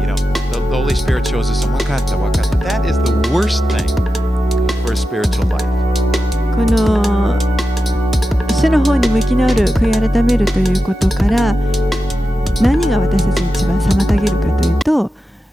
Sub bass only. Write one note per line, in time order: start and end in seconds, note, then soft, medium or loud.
0.00 0.52 F#1 loud
0.54 1.07 E1 medium
1.08 2.15 F#1 loud
2.16 2.87 G#1 loud
2.88 3.96 C#2 loud
3.97 5.04 B1 medium
5.24 6.31 B1 loud
6.32 6.85 A1 medium
6.86 7.93 B1 loud
7.95 9.02 B1 medium
9.04 9.74 F#1 loud
9.76 10.82 F#1 loud
11.02 12.09 F#1 loud
12.10 12.63 E1 medium
12.65 13.72 F#1 loud
13.73 14.44 G#1 medium
14.45 14.82 C#2 loud